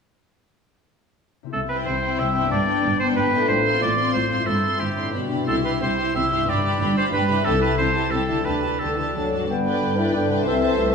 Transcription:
1.43 C3 C4 E4
1.49 G4 A4
1.54 C2 C3
1.69 C4 E4 B4 G5
1.86 C2 C3 C5
2.02 C4 E4 G5
2.19 C2 C3 E5
2.34 G2 C4 E4 G5
2.39 B3
2.43 D4
2.47 D4 G4 G5
2.52 G1 G2 B3 D5
2.67 B3 D4 G5
2.85 G1 G2
3.00 B3 D4 C5 G5
3.16 G1 G2 B4
3.32 A2 B3 D4 G5
3.36 C4
3.41 F4
3.45 C5
3.49 A1 A2
3.65 C4 F4 C6
3.82 A1 A2 D5
3.97 C4 F4 C6
4.13 A1 A2 C5
4.29 G2 C4 F4 C6
4.34 C4
4.38 E4
4.43 E4 A4 C5
4.47 G1 G2 C4 C6
4.63 C4 E4 C6
4.80 G1 G2 G4
4.95 G2 A2 C4 E4 C6
5.01 D4
5.06 G4
5.10 G1 D4 G4 B4 B5
5.14 B2
5.30 C3 D4 G4 B5
5.35 E4
5.39 G4
5.44 C2 G4 C5 C6
5.48 C3 E4 A4
5.63 E4 G4 B4 C6
5.80 C2 C3 E4 G4 C5 C6
5.98 E4 G4 C6
6.14 C2 C3 E4 G4 E5 C6
6.31 G2 E4 G4 C6
6.36 D4
6.40 G4
6.44 D4 G4 B4
6.49 G1 G2 D5 B5
6.63 D4 G4 B5
6.80 G1 G2 D4 G4 B5
6.96 D4 G4 C5 B5
7.12 G1 G2 D4 G4 B4 B5
7.27 C3 D4 G4 B5
7.32 E4
7.36 G4
7.41 A4
7.45 C2 C3 E4 G4 A5
7.60 E4 G4 B4 A5
7.77 C2 C3 E4 G4 C5 A5
7.93 E4 G4 A5
8.11 C2 C3 E4 G4 A4 A5
8.28 D3 E4 G4 A5
8.32 D4
8.37 G4
8.41 A4 B4 A5
8.46 D2 D3 D4 G4
8.62 D4 G4 A5
8.79 D2 D3 D4 G4 A4 A5
8.97 D3 E3 G4 A5
9.01 D4
9.07 F#4
9.11 A4
9.16 D2 F#3 D4 F#4 A5
9.31 G2 D4 F#4 A5
9.36 D4
9.40 G4
9.44 B3 B4
9.50 G1 G2 D3 G5
9.66 B4 D5 G5
9.82 G1 G2
9.97 E4 B4 D5 G5
10.14 G1 G2 D3 D4 G5
10.27 C3 B4 D5 F#5 G5
10.32 E4
10.36 A4
10.41 C2 C5
10.46 C3 E3 C4 E5 A5
10.61 C5 E5 A5
10.76 C2 C3 E3 A3 E5
10.91 E5

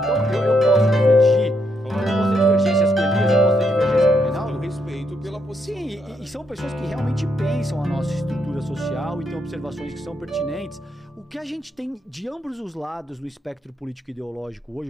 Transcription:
Already playing: D2 A3 C4 D4 F4 A4 C5 E5 G5
0.02 D5 F5
0.15 A2 A3
0.25 C4 G4
0.33 C5 E5
0.61 B4 D5
0.75 A2
0.80 A3 C4
0.87 G4
0.92 A4 C5
1.90 G2 A3
1.98 B3 G4
2.06 B4 E5
2.35 B4 D5
2.66 D5 F5
2.96 E5 G5
3.11 A2 E5
3.15 A3 C5
3.20 C4 G4
3.29 D5 F5
3.61 C5 E5
3.80 D2 A4 C5
3.86 A3
3.90 C4
3.94 F4 D5
3.99 A4
6.58 D2
6.98 A2
7.38 D3
7.84 F3
8.29 A3
8.76 D4
9.26 F4
9.77 A4
10.28 D5

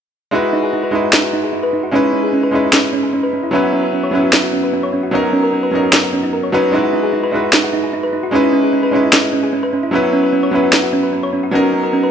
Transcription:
0.31 G#3 D#4 E4 F#4 B4
0.43 F#4
0.53 D#4
0.63 G#4
0.73 D#4
0.83 B4
0.91 G#3 D#4 E4 F#4
0.95 B4
1.03 F#4
1.13 D#4, snare
1.23 F#4
1.33 D#4
1.43 G#4
1.53 D#4
1.63 B4
1.73 D#4
1.83 F#4
1.91 G#3 C#4 D#4 E4 B4
2.03 E4
2.13 C#4
2.23 G#4
2.33 C#4
2.43 B4
2.51 G#3 C#4 D#4 E4
2.55 B4
2.63 E4
2.73 C#4, snare
2.83 E4
2.93 C#4
3.03 G#4
3.13 C#4
3.23 B4
3.33 C#4
3.44 E4
3.51 F#3 B3 C#4 E4 B4
3.64 F#4
3.73 C#4
3.83 B4
3.93 C#4
4.03 C#5
4.11 F#3 B3 C#4 E4 B4
4.23 F#4
4.33 C#4, snare
4.43 F#4
4.53 C#4
4.64 B4
4.73 C#4
4.83 C#5
4.93 C#4
5.03 F#4
5.11 F#3 B3 C#4 D#4 A#4
5.23 F#4
5.33 C#4
5.43 A#4
5.53 C#4
5.63 B4
5.71 F#3 B3 C#4 D#4
5.75 A#4
5.83 F#4
5.93 C#4, snare
6.03 F#4
6.13 C#4
6.23 D#4
6.33 A#4
6.43 C#5
6.52 F#3 B3 C#4 D#4 F#4 B4
6.63 C#4
6.71 G#3 D#4 E4 F#4
6.75 B4
6.83 F#4
6.93 D#4
7.03 G#4
7.13 D#4
7.24 B4
7.31 G#3 D#4 E4 F#4
7.35 B4
7.44 F#4
7.53 D#4, snare
7.64 F#4
7.73 D#4
7.84 G#4
7.93 D#4
8.03 B4
8.13 D#4
8.23 F#4
8.31 G#3 C#4 D#4 E4
8.35 B4
8.43 E4
8.53 C#4
8.63 G#4
8.73 C#4
8.83 B4
8.91 G#3 C#4 D#4 E4
8.95 B4
9.03 E4
9.13 C#4, snare
9.23 E4
9.33 C#4
9.43 G#4
9.53 C#4
9.63 B4
9.73 C#4
9.83 E4
9.91 F#3 B3 C#4 E4
9.95 B4
10.03 F#4
10.13 C#4
10.23 B4
10.33 C#4
10.43 C#5
10.51 F#3 B3 C#4 E4
10.55 B4
10.63 F#4
10.73 C#4, snare
10.83 F#4
10.93 C#4
11.03 B4
11.13 C#4
11.23 C#5
11.33 C#4
11.43 F#4
11.51 F#3 B3 C#4 D#4
11.55 A#4
11.63 F#4
11.73 C#4
11.84 A#4
11.93 C#4
12.03 B4

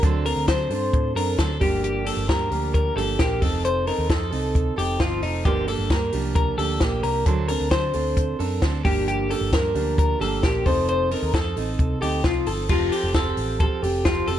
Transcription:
0.02 D2 D3 F#3 C4 D4 A4, kick, closed hi-hat
0.25 C4 D4 A4 A#4, open hi-hat
0.36 D2
0.47 D3 F#3 C4 D4 A4 C5, kick, snare, closed hi-hat
0.70 G2 C4 D4 A4, open hi-hat
0.93 A2, kick, closed hi-hat
1.15 F#2 C4 D4 A4 A#4, open hi-hat
1.37 D2 F#3 C4 D4 A4, kick, snare, closed hi-hat
1.60 G1 G2 D3 F3 A#3 D4 G4, kick, open hi-hat
1.84 G4, closed hi-hat
2.05 F3 A#3 D4 G4 A4, open hi-hat
2.17 G1
2.27 G2 F3 A#3 D4 G4 A#4, kick, snare, closed hi-hat
2.50 D2 F3 A#3 D4 G4, open hi-hat
2.74 A#4, kick, closed hi-hat
2.96 G1 F3 A#3 D4 G4 A4, open hi-hat
3.19 A#1 F3 A#3 D4 G4, kick, snare, closed hi-hat
3.41 F1 F3 C4 D#4 A4, kick, open hi-hat
3.65 C5, closed hi-hat
3.86 C4 D#4 A4 A#4, open hi-hat
3.98 D#2
4.09 F2 F3 C4 D#4 A4, kick, snare, closed hi-hat
4.31 C2 C4 D#4 A4, open hi-hat
4.55 kick, closed hi-hat
4.76 F1 C4 D#4 G4 A4, open hi-hat
4.99 G1 F3 C4 D#4 F4 A4, kick, snare, closed hi-hat
5.22 F1 D#4, open hi-hat
5.45 G1 G2 D3 F3 A#3 D4 G4, kick, closed hi-hat
5.67 F3 A#3 D4 G4 A4, open hi-hat
5.79 G1
5.90 G2 F3 A#3 D4 G4 A#4, kick, snare, closed hi-hat
6.12 C2 F3 A#3 D4 G4, open hi-hat
6.35 A#4, kick, closed hi-hat
6.58 D2 F3 A#3 D4 G4 A4, open hi-hat
6.80 A#1 F3 A#3 D4 G4, kick, snare, closed hi-hat
7.03 C2 A#4, open hi-hat
7.26 D2 D3 F#3 C4 D4 A4, kick, closed hi-hat
7.48 C4 D4 A4 A#4, open hi-hat
7.60 D2
7.71 D3 F#3 C4 D4 A4 C5, kick, snare, closed hi-hat
7.93 D2 C4 D4 A4, open hi-hat
8.17 kick, closed hi-hat
8.39 F#2 C4 D4 A4 A#4, open hi-hat
8.62 D2 F#3 C4 D4 A4, kick, snare, closed hi-hat
8.84 G1 G2 D3 F3 A#3 D4 G4, kick, open hi-hat
9.08 G4, closed hi-hat
9.30 F3 A#3 D4 G4 A4, open hi-hat
9.41 G1
9.52 G2 F3 A#3 D4 G4 A#4, kick, snare, closed hi-hat
9.74 D2 F3 A#3 D4 G4, open hi-hat
9.98 A#4, kick, closed hi-hat
10.20 G1 F3 A#3 D4 G4 A4, open hi-hat
10.43 A#1 F3 A#3 D4 G4, kick, snare, closed hi-hat
10.65 F1 F3 C4 D#4 A4 C5, kick, open hi-hat
10.88 C5, closed hi-hat
11.11 C4 D#4 A4 A#4, open hi-hat
11.23 D#2
11.33 F2 F3 C4 D#4 A4, kick, snare, closed hi-hat
11.56 A1 C4 D#4 A4, open hi-hat
11.79 C2, kick, closed hi-hat
12.01 D2 C4 D#4 G4 A4, open hi-hat
12.23 C2 F3 C4 D#4 F4 A4, kick, snare, closed hi-hat
12.46 G1 A4, open hi-hat
12.69 F1 F3 C4 F4 G4 A4, kick, crash
12.92 G4, open hi-hat
13.04 F1
13.14 F3 C4 G4 A4, kick, snare, closed hi-hat
13.37 A1, open hi-hat
13.60 F3 C4 G4 A4, kick, closed hi-hat
13.82 F1 C4 G4 A4, open hi-hat
14.05 F3 C4 F4 G4 A4, kick, snare, closed hi-hat
14.27 F1 C4 G4 A4, open hi-hat

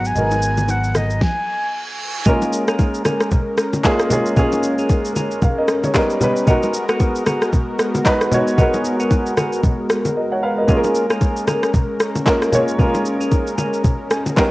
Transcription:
Already playing: G#1 F#3 G#3 B3 D#4 F#4 A#4 B4 A#5
0.05 G#5, shaker
0.15 G#1 G#3 B3 D#4 F#4 A#4, low conga, shaker
0.31 high bongo, shaker
0.42 shaker
0.57 low bongo, shaker
0.68 F#5, high bongo, shaker
0.84 shaker
0.95 D#5, cross-stick, low bongo, shaker
1.10 shaker
1.21 G#5, kick, snare, reverse cymbal
2.26 G#3 A#3 C#4 F4 G#4 A#4, kick, low conga, shaker
2.42 high bongo, shaker
2.53 shaker
2.68 C#4 G#4 A#4, cross-stick, shaker
2.79 kick, high bongo, shaker
2.94 shaker
3.05 C#4 G#4 A#4, cross-stick, low bongo, shaker
3.21 cross-stick, shaker
3.31 kick, low conga, shaker
3.58 cross-stick, shaker
3.73 low bongo, shaker
3.83 G#3 A#3 C#4 F4 G#4, kick, clap, high bongo, shaker
3.99 cross-stick, shaker
4.09 G#3 A#3 C#4 F4 G#4, high bongo, low bongo, low conga, shaker
4.26 shaker
4.36 G#3 A#3 C#4 F4 G#4 A#4, kick, low conga, shaker
4.52 high bongo, shaker
4.63 shaker
4.78 C#4 G#4 A#4, shaker
4.89 kick, high bongo, shaker
5.05 shaker
5.16 C#4 G#4 A#4, low bongo, shaker
5.31 shaker
5.42 A#4 F5, kick, low conga, shaker
5.58 A#4 D#5
5.68 cross-stick, shaker
5.84 G#4 C#5, low bongo, shaker
5.94 G3 B3 C#4 D#4 A#4 B4, kick, clap, high bongo, shaker
6.10 shaker
6.20 G3 B3 C#4 D#4 B4, high bongo, low bongo, low conga, shaker
6.36 shaker
6.46 G#3 B3 D#4 F#4 G#4 A#4, kick, low conga, shaker
6.63 high bongo, shaker
6.74 shaker
6.89 B3 F#4 G#4 A#4, cross-stick, shaker
7.00 kick, high bongo, shaker
7.16 shaker
7.26 B3 F#4 G#4 A#4, cross-stick, low bongo, shaker
7.42 cross-stick, shaker
7.53 kick, low conga, shaker
7.79 cross-stick, shaker
7.95 low bongo, shaker
8.04 G#3 B3 D#4 F#4 B4, kick, clap, high bongo, shaker
8.21 cross-stick, shaker
8.31 G#3 B3 D#4 F#4 C#5, high bongo, low bongo, low conga, shaker
8.47 shaker
8.57 G#3 B3 D#4 F#4 G#4 A#4, kick, low conga, shaker
8.74 high bongo, shaker
8.85 shaker
9.00 B3 F#4 G#4 A#4, shaker
9.11 kick, high bongo, shaker
9.26 shaker
9.37 B3 F#4 G#4 A#4, cross-stick, low bongo, shaker
9.53 shaker
9.63 kick, low conga, shaker
9.90 cross-stick, shaker
10.05 low bongo, shaker
10.17 A#4 D#5
10.32 C#5 F#5
10.43 B4 F5
10.58 A#4 D#5
10.67 G#3 A#3 C#4 F4 G#4 A#4, kick, low conga, shaker
10.77 A#4
10.84 high bongo, shaker
10.95 shaker
11.10 C#4 G#4 A#4, cross-stick, shaker
11.21 kick, high bongo, shaker
11.37 shaker
11.47 C#4 G#4 A#4, cross-stick, low bongo, shaker
11.63 cross-stick, shaker
11.74 kick, low conga, shaker
12.00 cross-stick, shaker
12.16 low bongo, shaker
12.25 G#3 A#3 C#4 F4 A#4, kick, clap, high bongo, shaker
12.42 cross-stick, shaker
12.52 G#3 A#3 C#4 F4 C#5, high bongo, low bongo, low conga, shaker
12.68 shaker
12.78 G#3 A#3 C#4 F4 G#4 A#4, kick, low conga, shaker
12.95 high bongo, shaker
13.06 shaker
13.20 C#4 G#4 A#4, shaker
13.32 kick, high bongo, shaker
13.47 shaker
13.58 C#4 G#4 A#4, low bongo, shaker
13.73 shaker
13.84 kick, low conga, shaker
14.11 G#5, cross-stick, shaker
14.26 low bongo, shaker
14.36 G3 B3 C#4 D#4 A#4 B4 G5, kick, clap, high bongo, shaker

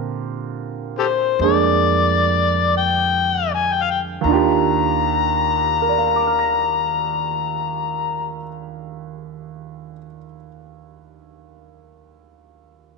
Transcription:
Already playing: A#2 D3 C4 F4 G4 A#4
0.99 G4 A4 C5
1.39 F2 G#3 A#3 D4 D5
1.44 G#4
2.77 G5
3.54 G#5
3.72 G5
3.82 F5
3.90 G5
4.21 D#2 D#3 A#5
4.27 D4 F4
4.33 G4
5.82 A#4
5.89 D5
5.98 F5
6.07 A#5
6.16 D6
6.27 F6
6.39 A#6

